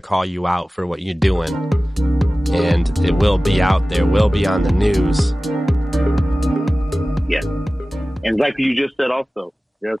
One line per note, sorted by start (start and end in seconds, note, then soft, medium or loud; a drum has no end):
1.22 9.11 D#3 medium
1.22 9.12 A#3 medium
1.22 9.12 C4 medium
1.22 9.11 D4 medium
1.22 kick loud
1.35 low bongo soft
1.47 1.65 D#3 medium
1.47 1.65 C4 medium
1.47 1.65 D4 medium
1.47 1.65 A#4 loud
1.47 closed hi-hat medium
1.72 kick loud
1.72 low bongo medium
1.96 2.53 C2 loud
1.96 2.43 D#3 medium
1.96 2.43 C4 medium
1.96 2.43 D4 medium
1.96 2.43 A#4 medium
1.96 closed hi-hat medium
2.21 kick loud
2.21 low bongo soft
2.46 2.57 D#3 medium
2.46 2.57 C4 medium
2.46 2.57 D4 medium
2.46 2.57 A#4 medium
2.46 closed hi-hat medium
2.59 2.76 D#3 medium
2.59 2.76 C4 medium
2.59 2.76 D4 medium
2.59 2.76 A#4 medium
2.59 low bongo medium
2.71 kick loud
2.84 2.92 G1 medium
2.95 3.05 F2 loud
2.95 3.13 D#3 medium
2.95 3.13 C4 medium
2.95 3.13 D4 medium
2.95 3.13 A#4 medium
2.95 closed hi-hat medium
3.09 3.64 G1 loud
3.09 low bongo soft
3.20 kick loud
3.45 3.63 D#3 medium
3.45 3.63 C4 medium
3.45 3.63 D4 medium
3.45 3.63 A#4 loud
3.45 closed hi-hat medium
3.45 mid tom medium
3.45 low bongo medium
3.70 kick loud
3.95 4.26 C2 loud
3.95 4.42 D#3 medium
3.95 4.42 C4 medium
3.95 4.42 D4 medium
3.95 4.42 A#4 medium
3.95 closed hi-hat medium
3.95 low bongo soft
4.20 kick loud
4.33 4.41 F2 medium
4.33 low bongo medium
4.44 4.55 D#3 medium
4.44 4.55 C4 medium
4.44 4.56 D4 medium
4.44 4.55 A#4 medium
4.44 closed hi-hat medium
4.57 4.88 G1 medium
4.57 4.74 D#3 medium
4.57 4.74 C4 medium
4.57 4.74 D4 medium
4.57 4.74 A#4 medium
4.69 kick loud
4.82 low bongo soft
4.94 5.03 A#1 medium
4.94 5.12 D#3 medium
4.94 5.12 C4 medium
4.94 5.12 D4 medium
4.94 5.12 A#4 medium
4.94 closed hi-hat medium
5.07 5.15 G1 loud
5.19 9.17 D#3 medium
5.19 9.17 D#6 medium
5.19 kick loud
5.19 low bongo medium
5.44 5.61 D#3 medium
5.44 5.61 C4 medium
5.44 5.61 D4 medium
5.44 5.61 A#4 loud
5.44 closed hi-hat medium
5.68 kick loud
5.68 low bongo soft
5.93 6.49 C2 loud
5.93 6.40 D#3 medium
5.93 6.40 C4 medium
5.93 6.40 D4 medium
5.93 6.04 D#4 medium
5.93 6.04 A#4 medium
5.93 6.40 A#4 medium
5.93 6.04 C5 medium
5.93 6.04 D5 loud
5.93 closed hi-hat medium
6.06 low bongo medium
6.18 kick loud
6.43 6.54 D#3 medium
6.43 6.54 C4 medium
6.43 6.54 D4 medium
6.43 6.54 A#4 loud
6.43 closed hi-hat medium
6.56 6.73 D#3 medium
6.56 6.73 C4 medium
6.56 6.73 D4 medium
6.56 6.73 A#4 medium
6.56 low bongo soft
6.68 kick loud
6.81 6.89 G1 medium
6.92 7.01 F2 loud
6.92 7.10 D#3 medium
6.92 7.10 C4 medium
6.92 7.10 D4 medium
6.92 7.10 A#4 medium
6.92 closed hi-hat medium
6.92 low bongo medium
7.05 7.61 G1 loud
7.17 kick loud
7.42 7.60 D#3 medium
7.42 7.60 C4 medium
7.42 7.60 D4 medium
7.42 7.60 A#4 loud
7.42 closed hi-hat medium
7.42 mid tom medium
7.42 low bongo soft
7.67 kick loud
7.80 low bongo medium
7.91 8.23 C2 loud
7.91 8.38 D#3 medium
7.91 8.38 C4 medium
7.91 8.38 D4 medium
7.91 8.02 D#4 medium
7.91 8.02 A#4 medium
7.91 8.38 A#4 medium
7.91 8.02 C5 medium
7.91 8.02 D5 loud
7.91 closed hi-hat medium
8.16 kick loud
8.29 8.37 F2 medium
8.29 low bongo soft
8.41 8.69 D#3 loud
8.41 8.69 C4 medium
8.41 8.69 D4 medium
8.41 8.69 A#4 loud
8.41 closed hi-hat medium
8.54 8.85 G1 medium
8.66 kick loud
8.66 low bongo medium
8.90 9.00 A#1 medium
8.90 9.14 D#3 medium
8.90 9.14 C4 medium
8.90 9.14 D4 medium
8.90 9.01 D#4 medium
8.90 9.01 A#4 medium
8.90 9.14 A#4 loud
8.90 9.01 C5 medium
8.90 9.01 D5 loud
8.90 closed hi-hat medium
9.04 9.12 G1 loud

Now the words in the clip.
call you out for what you're doing. And it will be out there, will be on the news. Yeah. And like you just said also, there's